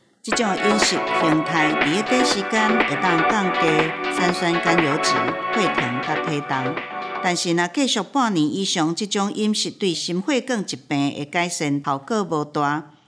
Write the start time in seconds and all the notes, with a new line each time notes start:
0.32 D2 E3 A3 C#4 F#4 E5 C#6, kick, closed hi-hat, tambourine, shaker
0.45 tambourine, shaker
0.57 E3 A3 C#4 F#4, open hi-hat, tambourine, high conga, shaker
0.70 D2 D3 F#3 A3 C#4 E4, closed hi-hat, tambourine, low conga, shaker
0.82 E3 A3 C#4 F#4, kick, snare, tambourine, shaker
0.95 A1 D3 F#3 A3 C#4 E4, tambourine, shaker
1.06 A1 E3 A3 C#4 F#4, open hi-hat, tambourine, shaker
1.20 D3 F#3 A3 C#4 E4, closed hi-hat, tambourine, low conga, shaker
1.31 A1 D3 F#3 A3 C#4 E4, kick, closed hi-hat, tambourine, shaker
1.44 A1 A3 C#4 F#4, tambourine, shaker
1.56 E3 A3 C#4 F#4, open hi-hat, tambourine, shaker
1.69 D2 A3 C#4 F#4, closed hi-hat, tambourine, high conga, shaker
1.81 E3 A3 C#4 F#4, kick, snare, closed hi-hat, tambourine, shaker
1.93 tambourine
2.06 E1 G3 B3 D4 F#4 F#5 D6, open hi-hat, tambourine, shaker
2.19 E3 G3 B3 D4 F#4, closed hi-hat, tambourine, shaker
2.31 E2 G3 B3 D4 F#4, kick, closed hi-hat, tambourine, shaker
2.44 tambourine, shaker
2.55 G3 B3 D4 F#4, open hi-hat, tambourine, high conga, shaker
2.68 E2 E3 G3 B3 D4 F#4, closed hi-hat, tambourine, low conga, shaker
2.80 G3 B3 D4 F#4, kick, snare, tambourine, shaker
2.93 D2 E3 G3 B3 D4 F#4, tambourine, shaker
3.05 E1 G3 B3 D4 F#4, open hi-hat, tambourine, shaker
3.18 E3 G3 B3 D4 F#4, closed hi-hat, tambourine, low conga, shaker
3.29 E3 G3 B3 D4 F#4, kick, closed hi-hat, tambourine, shaker
3.42 E2 B3 D4 F#4, tambourine, shaker
3.54 G3 B3 D4 F#4, open hi-hat, tambourine, shaker
3.67 D2 E3 G3 B3 D4 F#4, closed hi-hat, tambourine, shaker
3.79 E2 E3 G3 B3 D4 F#4, kick, snare, closed hi-hat, tambourine, shaker
3.92 tambourine
4.04 G3 B3 D4 F#4, muted fingered electric bass stroke, open hi-hat, tambourine, shaker
4.17 G2 B3 D4 F#4, closed hi-hat, tambourine, shaker
4.29 D2 F#4 E5 C#6, kick, closed hi-hat, tambourine, shaker
4.42 tambourine, shaker
4.53 E3 A3 C#4 F#4, open hi-hat, tambourine, high conga, shaker
4.66 D2 D3 F#3 A3 C#4 E4, closed hi-hat, tambourine, low conga, shaker
4.78 E3 A3 C#4 F#4, kick, snare, tambourine, shaker
4.91 A1 D3 F#3 A3 C#4 E4, tambourine, shaker
5.02 A1 E3 A3 C#4 F#4, open hi-hat, tambourine, shaker
5.16 D3 F#3 A3 C#4 E4, closed hi-hat, tambourine, low conga, shaker
5.27 A1 D3 F#3 A3 C#4 E4, kick, closed hi-hat, tambourine, shaker
5.41 A1 A3 C#4 F#4, tambourine, shaker
5.52 E3 A3 C#4 F#4, open hi-hat, tambourine, shaker
5.66 D2 A3 C#4 F#4, closed hi-hat, tambourine, high conga, shaker
5.77 E3 A3 C#4 F#4, kick, snare, closed hi-hat, tambourine, shaker
5.91 tambourine
6.01 E1 G3 B3 D4 F#4 F#5 D6, open hi-hat, tambourine, shaker
6.15 E3 G3 B3 D4 F#4, closed hi-hat, tambourine, shaker
6.27 E2 G3 B3 D4 F#4, kick, closed hi-hat, tambourine, shaker
6.41 tambourine, shaker
6.51 G3 B3 D4 F#4, open hi-hat, tambourine, high conga, shaker
6.65 E2 E3 G3 B3 D4 F#4, closed hi-hat, tambourine, low conga, shaker
6.76 G3 B3 D4 F#4, kick, snare, tambourine, shaker
6.90 D2 E3 G3 B3 D4 F#4, tambourine, shaker
7.01 E1 G3 B3 D4 F#4, open hi-hat, tambourine, shaker
7.14 E3 G3 B3 D4 F#4, closed hi-hat, tambourine, high conga, low conga, shaker
7.26 E1 E3 G3 B3 F#4, kick, closed hi-hat, tambourine, shaker
7.39 B3 D4 F#4, tambourine, shaker
7.51 G3 B3 D4 F#4, open hi-hat, tambourine, shaker
7.64 E3 G3 B3 D4 F#4, closed hi-hat, tambourine, shaker
7.76 E3 G3 B3 D4 F#4, kick, snare, closed hi-hat, shaker
7.89 tambourine
8.00 G3 B3 D4 F#4, open hi-hat, tambourine, shaker
8.13 B3 D4 F#4, closed hi-hat, tambourine, shaker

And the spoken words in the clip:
即种饮食形态伫一短时间会当降低三酸甘油脂、血糖甲体重，但是若继续半年以上，即种饮食对心血管疾病的改善效果无大，